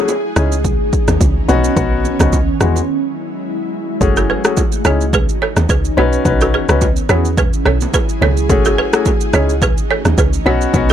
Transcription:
Already playing: grand piano A3 C#4 F#4 G#4, ambient pad G#4
0.08 high bongo, shaker
0.36 log drum bass C#2, grand piano C#4 D#4 E4 G#4, ambient pad C#4, cross-stick, shaker
0.52 shaker
0.64 kick, low conga, shaker
0.93 kick, shaker
1.08 log drum bass D#2, cross-stick, low bongo, shaker
1.21 log drum bass C#2, kick, high bongo, shaker
1.48 log drum bass B1, grand piano B3 C#4 D#4 F#4, low bongo, low conga, shaker
1.64 shaker
1.76 log drum bass B1, grand piano B3 C#4 D#4 F#4, kick, low conga, shaker
2.05 low bongo, shaker
2.19 log drum bass C#2, grand piano B3 C#4 D#4 F#4, kick, cross-stick, low bongo, shaker
2.33 kick, high bongo, shaker
2.60 log drum bass E2, ambient pad F#3 G#3 E4, grand piano G#3 B3 E4 F#4, cross-stick, high bongo, shaker
2.76 high bongo, shaker
4.01 log drum bass F#1, grand piano A3 C#4 F#4 G#4, kick, low conga, shaker
4.16 balafon F#4 A4, shaker
4.30 balafon G#4 B4
4.44 grand piano A3 C#4 F#4 G#4, cross-stick, shaker
4.57 kick, high bongo, shaker
4.72 shaker
4.85 log drum bass C#2, grand piano C#4 D#4 E4 G#4, balafon G#4 C#5, cross-stick, high bongo, shaker
5.01 shaker
5.13 balafon G#4 B4, kick, low conga, shaker
5.29 shaker
5.42 balafon A4 C#5
5.56 log drum bass D#2, cross-stick, low bongo, shaker
5.69 log drum bass C#2, balafon G#4 B4, kick, high bongo, shaker
5.85 shaker
5.97 log drum bass B1, grand piano C#4 D#4 F#4 B4, balafon F#4 C#5, low bongo, low conga
6.13 shaker
6.25 log drum bass B1, grand piano C#4 D#4 F#4 B4, kick, low conga, shaker
6.41 balafon F#4 A4, shaker
6.54 balafon G#4 B4
6.69 log drum bass C#2, grand piano C#4 D#4 F#4 B4, cross-stick, shaker
6.81 kick, high bongo, shaker
6.96 shaker
7.09 log drum bass E2, ambient pad F#3 E4 G#4, grand piano B3 E4 F#4 G#4, balafon G#4 C#5, cross-stick, high bongo, shaker
7.25 shaker
7.37 balafon G#4 B4, kick, low conga, shaker
7.53 shaker
7.65 log drum bass B1, balafon A4 C#5, cross-stick
7.81 low bongo, shaker
7.94 balafon G#4 B4, kick, high bongo, shaker
8.09 shaker
8.22 log drum bass C#2, balafon A4 C#5, low bongo, low conga
8.37 shaker
8.49 log drum bass F#1, grand piano A3 C#4 F#4 G#4, kick, low conga, shaker
8.65 balafon F#4 A4, shaker
8.78 balafon G#4 B4
8.93 grand piano A3 C#4 F#4 G#4, cross-stick, shaker
9.05 kick, high bongo, shaker
9.21 shaker
9.33 log drum bass C#2, grand piano C#4 D#4 E4 G#4, ambient pad C#4, balafon G#4 C#5, cross-stick, high bongo, shaker
9.49 shaker
9.62 balafon G#4 B4, kick, low conga, shaker
9.78 shaker
9.91 balafon A4 C#5
10.05 log drum bass D#2, cross-stick, low bongo, shaker
10.18 log drum bass C#2, balafon G#4 B4, kick, high bongo, shaker
10.33 shaker
10.46 log drum bass B1, grand piano B3 C#4 D#4 F#4, balafon F#4 C#5, low bongo, low conga
10.61 shaker
10.74 log drum bass B1, grand piano B3 C#4 D#4 F#4, kick, low conga, shaker
10.89 shaker

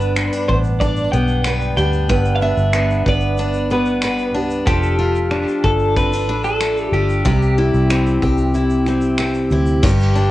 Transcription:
Already playing: fingered electric bass G1, steel-string acoustic guitar G2 B3 D4 B4, clean electric guitar B4
0.00 shaker
0.16 steel-string acoustic guitar C4, finger snap, shaker
0.32 steel-string acoustic guitar D4, shaker
0.48 fingered electric bass A1, steel-string acoustic guitar B3, clean electric guitar C5, kick
0.64 shaker
0.80 steel-string acoustic guitar D4, clean electric guitar D5, kick, shaker
0.96 shaker
1.12 fingered electric bass B1, steel-string acoustic guitar B3 G4, clean electric guitar G5, shaker
1.28 shaker
1.44 steel-string acoustic guitar B3 B4, finger snap, shaker
1.61 shaker
1.77 fingered electric bass D2, steel-string acoustic guitar D4 G4, clean electric guitar G5, shaker
1.93 shaker
2.09 fingered electric bass G1, steel-string acoustic guitar G2 B3 B4, kick, shaker
2.25 shaker
2.35 clean electric guitar F5
2.41 steel-string acoustic guitar B3 D4, clean electric guitar E5
2.57 fingered electric bass G1, shaker
2.73 steel-string acoustic guitar B3 D4, finger snap, shaker
2.90 shaker
3.06 fingered electric bass G1, steel-string acoustic guitar B3 B4, clean electric guitar D5, kick
3.20 shaker
3.38 steel-string acoustic guitar D4, shaker
3.53 shaker
3.70 steel-string acoustic guitar B3 G4, clean electric guitar B4
3.85 shaker
4.02 steel-string acoustic guitar B3 B4, finger snap, shaker
4.18 shaker
4.34 fingered electric bass C2, steel-string acoustic guitar D4 G4
4.50 shaker
4.67 fingered electric bass F1, steel-string acoustic guitar F3 A4, clean electric guitar G4, kick, shaker
4.83 shaker
4.99 steel-string acoustic guitar A3 F4
5.16 shaker
5.31 steel-string acoustic guitar D4, finger snap, shaker
5.48 shaker
5.64 fingered electric bass G1, steel-string acoustic guitar A3 A4, clean electric guitar A4, kick
5.79 shaker
5.97 steel-string acoustic guitar C4 F4, clean electric guitar B4, kick, shaker
6.12 steel-string acoustic guitar D4, shaker
6.28 fingered electric bass A1, steel-string acoustic guitar D4 A4
6.44 clean electric guitar A4, shaker
6.61 steel-string acoustic guitar A3 A4, finger snap, shaker
6.77 shaker
6.92 fingered electric bass G1, steel-string acoustic guitar F4 A4, clean electric guitar G4
7.10 shaker
7.25 fingered electric bass C2, steel-string acoustic guitar C3 G3 G4, kick, shaker
7.42 shaker
7.58 steel-string acoustic guitar C4 E4
7.74 fingered electric bass C2, shaker
7.90 steel-string acoustic guitar C4 E4, finger snap, shaker
8.06 shaker
8.22 fingered electric bass C2, steel-string acoustic guitar C4 G4, kick
8.38 shaker
8.54 steel-string acoustic guitar E4, shaker
8.70 shaker
8.86 steel-string acoustic guitar C4 G4, finger snap, shaker
9.01 shaker
9.18 steel-string acoustic guitar C4 G4, finger snap, shaker
9.34 shaker
9.51 fingered electric bass D2, steel-string acoustic guitar E4 G4, shaker
9.66 shaker
9.83 fingered electric bass G1, steel-string acoustic guitar G2 G4, kick, crash
9.99 shaker
10.15 steel-string acoustic guitar D4, shaker

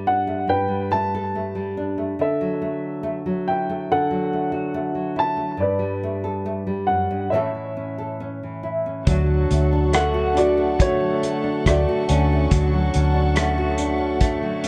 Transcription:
Already playing: nylon-string guitar G2 G3 A3 A4, upright piano B4 D5
0.07 nylon-string guitar D4, upright piano F#5
0.27 nylon-string guitar A3
0.48 nylon-string guitar G2, upright piano B4 G5
0.68 nylon-string guitar G3
0.91 nylon-string guitar A3, upright piano A5
1.15 nylon-string guitar A4
1.35 nylon-string guitar A3
1.55 nylon-string guitar G3
1.77 nylon-string guitar D4
1.98 nylon-string guitar A3
2.19 nylon-string guitar D3, upright piano A4 E5
2.41 nylon-string guitar F#3
2.62 nylon-string guitar A3
3.03 nylon-string guitar A3
3.26 nylon-string guitar F#3
3.48 nylon-string guitar E4, upright piano G5
3.70 nylon-string guitar A3
3.92 nylon-string guitar D3, upright piano A4 F#5
4.11 nylon-string guitar F#3
4.33 nylon-string guitar A3
4.52 nylon-string guitar F#4
4.74 nylon-string guitar A3
4.95 nylon-string guitar F#3
5.16 nylon-string guitar E4, upright piano A5
5.37 nylon-string guitar A3
5.57 nylon-string guitar G2, upright piano D5
5.62 upright piano B4
5.79 nylon-string guitar G3
6.03 nylon-string guitar A3
6.24 nylon-string guitar A4
6.46 nylon-string guitar A3
6.67 nylon-string guitar G3
6.87 nylon-string guitar F#2, upright piano F#5
7.11 nylon-string guitar G2
7.30 nylon-string guitar A2 E3, upright piano C#5 E5
7.34 nylon-string guitar C#4 E4 A4
7.55 nylon-string guitar E3
7.77 nylon-string guitar C#4
7.98 nylon-string guitar A4
8.20 nylon-string guitar C#4
8.43 nylon-string guitar E3
8.63 nylon-string guitar E4
8.86 nylon-string guitar C#4
9.06 fingered electric bass D2, nylon-string guitar D3 F#3 A3 D4 F#4, clean electric guitar F#3, string section A4 F#5 A5 C#6, kick, closed hi-hat
9.26 nylon-string guitar F#3
9.51 fingered electric bass D2, nylon-string guitar A3, closed hi-hat
9.73 nylon-string guitar D4
9.93 nylon-string guitar A3, clean electric guitar A3 F#4, upright piano A4 F#5, cross-stick, closed hi-hat
10.14 nylon-string guitar F#4
10.35 nylon-string guitar D4, upright piano F#4 D5, closed hi-hat
10.58 nylon-string guitar A3
10.79 nylon-string guitar D3, clean electric guitar A3, upright piano F#4 C#5, kick, closed hi-hat
11.01 nylon-string guitar F#3
11.23 nylon-string guitar A3, closed hi-hat
11.44 nylon-string guitar D4
11.66 fingered electric bass D2, nylon-string guitar A3, clean electric guitar A3, upright piano F#4 D5, kick, cross-stick, closed hi-hat
11.89 nylon-string guitar F#4
12.09 fingered electric bass D2, clean electric guitar C#4, nylon-string guitar D4, closed hi-hat
12.33 nylon-string guitar A3
12.51 fingered electric bass D2, nylon-string guitar D3, clean electric guitar F#3, kick, closed hi-hat
12.73 nylon-string guitar F#3
12.94 fingered electric bass D2, nylon-string guitar C#4, closed hi-hat
13.14 nylon-string guitar D4
13.35 clean electric guitar A3 F#4, nylon-string guitar C#4, cross-stick, closed hi-hat
13.58 nylon-string guitar F#4
13.78 nylon-string guitar D4, closed hi-hat
13.98 nylon-string guitar C#4
14.20 nylon-string guitar D3, clean electric guitar A3, kick, closed hi-hat
14.43 nylon-string guitar F#3
14.64 nylon-string guitar C#4, closed hi-hat

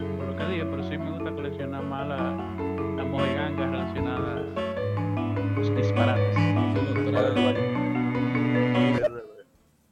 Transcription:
Already playing: cello F#2, french horn E4
0.00 bass clarinet C#3, grand piano G#4, marimba A4
0.20 marimba F#4, grand piano C#5
0.39 bass clarinet A3, marimba A4, grand piano B4
0.60 marimba E4, grand piano C#5
0.79 bass clarinet F#3, marimba F#4, grand piano F#5
0.99 bass clarinet A3, marimba C#4, grand piano E5
1.20 marimba E4, grand piano A4
1.39 bass clarinet C#3, grand piano G#4, marimba A4
1.59 marimba F#4, grand piano C#5
1.79 bass clarinet A3, marimba A4, grand piano B4
1.98 cello F#2, french horn E4, marimba A4, grand piano E5
2.18 bass clarinet F#3, marimba E4, grand piano G#5
2.38 bass clarinet A3, marimba F#4, grand piano F#5
2.58 marimba C#4, grand piano A4
2.78 bass clarinet C#3, marimba E4, grand piano G#4
2.98 marimba A4, grand piano E5
3.18 bass clarinet A3, marimba F#4, grand piano C#5
3.38 marimba A4, grand piano E5
3.57 bass clarinet F#3, marimba E4, grand piano G#5
3.78 bass clarinet A3, marimba F#4, grand piano F#5
3.97 marimba C#4, grand piano A4
4.17 bass clarinet C#3, marimba E4, grand piano G#4
4.36 marimba A4, grand piano E5
4.56 bass clarinet A3, marimba F#4, grand piano C#5
4.77 cello G#2, french horn D4, marimba B4, grand piano D5
4.97 bass clarinet E3, marimba D4, grand piano G#5
5.17 bass clarinet B3, marimba E4, grand piano E5
5.36 marimba C#4, grand piano B4
5.57 bass clarinet C#3, marimba D4, grand piano G#4
5.76 marimba B4, grand piano D5
5.96 bass clarinet B3, marimba E4, grand piano C#5
6.16 marimba B4, grand piano D5
6.36 bass clarinet E3, marimba D4, grand piano G#5
6.56 bass clarinet B3, marimba E4, grand piano E5
6.76 marimba C#4, grand piano B4
6.96 bass clarinet C#3, marimba D4, grand piano G#4
7.15 marimba B4, grand piano D5
7.36 bass clarinet B3, marimba E4, grand piano C#5
7.54 cello B2, french horn D4, marimba B4, grand piano D5
7.75 bass clarinet F#3, marimba D4, grand piano A5
7.95 bass clarinet B3, marimba F#4, grand piano F#5
8.15 marimba C#4, grand piano B4
8.35 bass clarinet C#3, marimba D4, grand piano A4
8.54 marimba B4, grand piano D5
8.74 bass clarinet B3, marimba F#4, grand piano C#5
8.94 marimba B4, grand piano D5

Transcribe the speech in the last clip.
por lo que dije, pero sí me gusta coleccionar más la, la mojigangas relacionadas a los disparates. Yo sí lo tú. ¿Mm? Sí, sí.